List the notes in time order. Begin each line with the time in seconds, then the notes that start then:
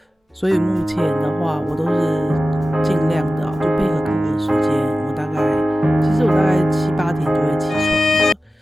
0.51 G#2
0.98 C4 D#4 G#4
1.86 C4 D#4 G#4
2.30 D#2
2.73 C4 D#4 G#4
3.60 C4 D#4 G#4
4.05 G#2
4.48 C4 D#4 G#4
5.37 C4 D#4 G#4
5.83 D#2
6.28 C4 D#4 G#4
7.26 C4 D#4 G#4
7.74 G#2 D#5
8.20 C4 D#4 G#4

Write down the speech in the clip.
所以目前的话，我都是尽量的，就配合客户的时间。我大概，其实我大概七八点就会起床了，